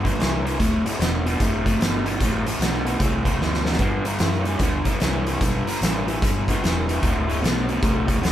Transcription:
Already playing: G1
0.04 G2 D3, kick, closed hi-hat
0.19 C2 G2 E3, snare, closed hi-hat
0.45 G2 E3, closed hi-hat
0.59 D1 D2 A2, kick, closed hi-hat
0.84 D2 A2, muted fingered electric bass stroke, closed hi-hat
0.99 E1 D2 B2, snare, closed hi-hat
1.26 D2 B2, closed hi-hat
1.40 F#1 D2 A2, kick, closed hi-hat
1.65 D2 A2, kick, closed hi-hat
1.79 G1 D2 B2, snare, closed hi-hat
2.06 D2 B2, closed hi-hat
2.20 A1 D2 A2, kick, closed hi-hat
2.46 D2 A2, closed hi-hat
2.59 B1 D2 B2, snare, closed hi-hat
2.85 D2 B2, closed hi-hat
2.99 C2 D2 A2, kick, closed hi-hat
3.24 D2 A2, kick, closed hi-hat
3.39 D2 B2, snare
3.54 snare
3.64 D2 B2, snare
3.73 snare
3.78 G2 D3, kick, closed hi-hat
4.05 G2 D3, closed hi-hat
4.19 F#2 G2 E3, snare, closed hi-hat
4.45 G2 E3, closed hi-hat
4.59 D2 G2 D3, kick, closed hi-hat
4.85 G2 D3, kick, closed hi-hat
5.00 C2 G2 E3, snare, closed hi-hat
5.27 G2 E3, closed hi-hat
5.41 B1 G2 D3, kick, closed hi-hat
5.67 G2 D3, muted fingered electric bass stroke, closed hi-hat
5.81 A1 G2 E3, snare, closed hi-hat
6.08 G2 E3, closed hi-hat
6.22 G1 G2 D3, kick, closed hi-hat
6.48 G2 D3, kick, closed hi-hat
6.62 E1 G2 E3, snare, closed hi-hat
6.89 G2 E3, closed hi-hat
7.02 D1 D2 A2, kick, closed hi-hat
7.27 D2 A2, closed hi-hat
7.42 B1 D2 B2, snare, closed hi-hat
7.68 D2 B2, closed hi-hat
7.82 C2 D2 A2, kick, closed hi-hat
8.07 D2 A2, kick, closed hi-hat
8.22 D1 D2 B2, snare, closed hi-hat

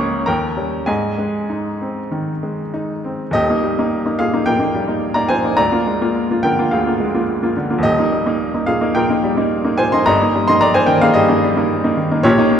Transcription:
Already playing: C#2 C#5 A#5 C#6
0.00 A#3 C#4
0.26 D#2 A#4 G5 A#5
0.56 G3 C#4
0.86 G#2 G#4 D#5 G#5
1.18 G#3
1.50 D#4
1.81 C4
2.11 D#3
2.43 G#3
2.74 D#4
3.05 C4
3.31 D#1 D#2 G4 D#5
3.50 A#3 D#4
3.63 G3
3.79 A#3 D#4
4.06 A#3 D#4
4.19 A#2 G#4 F5
4.33 A#3 D#4
4.46 A#2 A#4 G5
4.59 A#3 D#4
4.74 G3
4.88 A#3 D#4
5.14 A#3 D#4 D5 A#5
5.29 A#2 C5 G#5
5.44 A#3 D#4
5.57 D2 D5 A#5
5.72 A#3 F4
5.87 G#3
6.02 A#3 F4
6.31 A#3 F4
6.43 D3 A#4 G5
6.59 A#3 F4
6.71 D2 G#4 F5
6.87 A#3 F4
7.00 G#3
7.14 A#3 F4
7.42 A#3 F4
7.56 D3
7.70 A#3 F4
7.78 D#2
7.83 D#1 G4 D#5
7.99 A#3 D#4
8.12 G3
8.26 A#3 D#4
8.54 A#3 D#4
8.66 A#2 G#4 F5
8.81 A#3 D#4
8.95 A#2 A#4 G5
9.10 A#3 D#4
9.23 G3
9.37 A#3 D#4
9.64 A#3 D#4
9.78 A#2 C5 G#5
9.92 A#3 D#4 D#5 C6
10.06 G1 G2 D#5 A#5
10.22 A#3 D#4
10.35 G3
10.48 A#3 D#4 D#5 C6
10.61 D5 A#5
10.74 A#3 D#4 C5 G#5
10.86 D#3 A#4 G5
11.01 A#3 D#4 G#4 F5
11.14 G2 G4 D#5
11.28 A#3 D#4
11.43 G3
11.56 A#3 D#4
11.84 A#3 D#4
11.97 D#3
12.11 A#3 D#4
12.23 A#1 A#2 G4 C#5
12.38 A#3 D#4
12.51 A#3

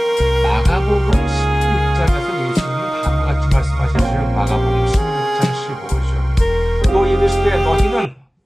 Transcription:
Already playing: A#3 C4 C#4 F4 A#4 G5 C6 C#6
0.17 C2, closed hi-hat
0.65 C2 G4, kick, closed hi-hat
1.09 A#3 C#4 D#6, kick
1.13 C#2 D#4 F4 G#4 F5, closed hi-hat
1.19 G#4
1.61 closed hi-hat
2.07 F4, kick, closed hi-hat
2.55 D#4, muted fingered electric bass stroke, snare, closed hi-hat
3.03 C#2, closed hi-hat
3.51 kick, closed hi-hat
3.95 A#3 C4 C6, kick, closed hi-hat
3.99 A#1 C#4 F4 G5
4.05 G5
4.47 G4, closed hi-hat
4.93 G#4, kick, closed hi-hat
5.42 snare, closed hi-hat
5.89 C2, closed hi-hat
6.37 E1 A#4, kick, closed hi-hat
6.81 G#3 C4, kick, closed hi-hat
6.85 F1 G#3 D#4 F4 G4 F5 D#6
6.90 G4
7.32 closed hi-hat
7.78 kick, closed hi-hat

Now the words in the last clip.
마가복음 16장에서 예수님은 다음과 같이 말씀하시죠. 마가복음 16장 15절. 또 이르시되 너희는